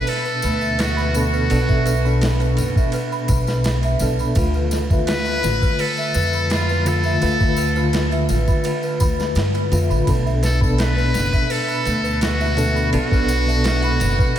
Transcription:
Already playing: B2 B3 D4 A4 B4 E5 B5
0.07 A4 B4, open hi-hat, tambourine
0.25 B4, tambourine
0.42 D2 B4, ride, tambourine
0.61 E5, tambourine
0.78 F#4 B4, snare, ride, tambourine
0.97 B5, tambourine
1.14 B2 B3 D4 F#4 A4 B4, ride, tambourine
1.33 B4, tambourine
1.50 B1 B2 B3 D4 A4 B4, ride, tambourine
1.69 E5, kick, tambourine
1.86 B4, ride, tambourine
2.04 B2 B3 D4 A4 B5, tambourine
2.21 B4, snare, ride, tambourine
2.40 B4, ride, tambourine
2.57 F#1 B4, ride, tambourine
2.76 E5, kick, tambourine
2.92 B4, ride, tambourine
3.12 B5, tambourine
3.28 B1 B4, kick, ride, tambourine
3.47 B4, snare, tambourine
3.64 B4, snare, ride, tambourine
3.83 E5, ride, tambourine
3.99 B1 B2 B3 D4 A4 B4, ride, tambourine
4.19 B5, tambourine
4.35 D2 D3 A3 F4 B4, kick, ride, tambourine
4.54 B4, tambourine
4.71 B4, snare, ride, tambourine
4.90 D3 A3 F4 B4 E5, kick, tambourine
5.07 B4, snare, ride, tambourine
5.25 B5, tambourine
5.43 A1 B4, snare, ride, tambourine
5.62 B4, kick, tambourine
5.79 A4 B4, open hi-hat, tambourine
5.97 E5, tambourine
6.14 F2 B4, ride, tambourine
6.33 B5, tambourine
6.50 F4 B4, snare, ride, tambourine
6.69 B4, tambourine
6.85 D3 A3 F4 A4 B4, ride, tambourine
7.04 E5, tambourine
7.21 D2 D3 A3 F4 B4, ride, tambourine
7.40 B5, kick, tambourine
7.57 B4, ride, tambourine
7.75 D3 A3 F4 B4, tambourine
7.93 B4, snare, ride, tambourine
8.12 E5, ride, tambourine
8.29 A1 B4, ride, tambourine
8.48 B5, kick, tambourine
8.64 B4, ride, tambourine
8.83 B4, tambourine
9.00 D2 B5, kick, ride, tambourine
9.19 B4, snare, tambourine
9.35 G2 B4, snare, ride, tambourine
9.54 B4, ride, tambourine
9.71 F2 D3 A3 F4 B4 E5, ride, tambourine
9.90 A1 B5, tambourine
10.07 B1 B2 B3 D4 A4 B4, kick, ride, tambourine
10.26 E5, tambourine
10.43 A4 B4, snare, ride, tambourine
10.60 B2 B3 D4 A4 B5, kick, tambourine
10.78 B4, snare, ride, tambourine
10.96 B4, tambourine
11.14 F#1 B4, snare, ride, tambourine
11.33 E5, kick, tambourine
11.50 A4 B4, open hi-hat, tambourine
11.68 B5, tambourine
11.85 D2 B4, ride, tambourine
12.04 B4, tambourine
12.21 F#4 B4, snare, ride, tambourine
12.41 E5, tambourine
12.57 B2 B3 D4 A4 B4, ride, tambourine
12.76 B5, tambourine
12.92 B1 B2 B3 D4 F#4 A4 B4, ride, tambourine
13.12 B4, kick, tambourine
13.28 B4, ride, tambourine
13.46 B2 B3 D4 A4 E5, tambourine
13.64 B4, snare, ride, tambourine
13.82 B5, ride, tambourine
14.00 F#1 B4, ride, tambourine
14.19 B4, kick, tambourine

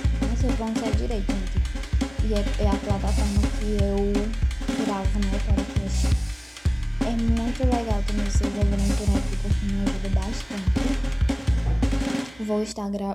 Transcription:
0.04 A1, kick, ride
0.13 snare
0.22 snare, ride
0.31 ride
0.40 G1, ride
0.49 snare, ride
0.58 ride
0.67 ride
0.75 snare, ride
0.85 snare, ride
0.93 E1, kick, ride
1.11 ride
1.29 snare, ride
1.39 ride
1.47 ride
1.57 kick
1.65 ride
1.75 snare
1.83 ride
1.93 kick
2.01 snare, ride
2.10 snare
2.18 F#1, ride
2.36 ride
2.46 snare
2.54 ride
2.63 kick
2.72 snare, ride
2.82 snare
2.90 B1, kick, ride
2.99 snare
3.07 open hi-hat
3.17 snare
3.25 ride
3.36 kick
3.43 E1, snare, ride
3.53 snare
3.61 ride
3.79 E1, kick, ride
3.97 ride
4.14 snare, ride
4.24 ride
4.33 ride
4.42 kick
4.51 ride
4.60 snare
4.68 snare, ride
4.73 snare, ride
4.78 snare, ride
4.81 snare, ride
4.85 snare, ride
4.96 snare
5.04 F#1, ride
5.22 ride
5.32 snare
5.40 ride
5.50 kick
5.57 snare, ride
5.68 snare
5.76 B1, kick, ride
5.86 snare
5.94 open hi-hat
6.03 snare
6.11 G1, kick, ride
6.29 ride
6.56 ride
6.65 D1, kick, ride
6.83 ride
7.01 snare, ride
7.11 ride
7.19 ride
7.28 kick
7.37 ride
7.46 snare
7.55 ride
7.63 kick
7.72 snare, ride
7.82 snare
7.90 E1, ride
8.08 ride
8.17 snare
8.26 ride
8.35 kick
8.43 snare, ride
8.53 snare
8.61 A1, kick, ride
8.71 snare
8.79 open hi-hat
8.89 snare
8.97 ride
9.07 kick
9.15 D1, snare, ride
9.25 snare
9.33 ride
9.50 D1, kick, ride
9.69 ride
9.86 snare, ride
9.96 ride
10.05 ride
10.13 kick
10.22 ride
10.31 snare
10.40 ride
10.50 snare
10.57 ride
10.67 kick
10.76 E1, snare, ride
10.80 snare, ride
10.84 snare, ride
10.89 snare, ride
10.94 ride
11.03 snare
11.12 ride
11.21 kick
11.29 snare, ride
11.38 snare
11.47 A1, kick, ride
11.57 snare
11.82 G1, snare, ride
11.91 snare, ride
12.00 snare, ride
12.05 snare, ride
12.09 snare, ride
12.14 snare, ride
12.18 snare, ride
12.28 ride
12.36 D4 E4 F#4 G4 A4

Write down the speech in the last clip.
não sei pronunciar direito, gente. E é, é a plataforma que eu gravo, né, o podcast. É muito legal também vocês ouvirem por aqui, porque me ajuda bastante. Vou estar, gra...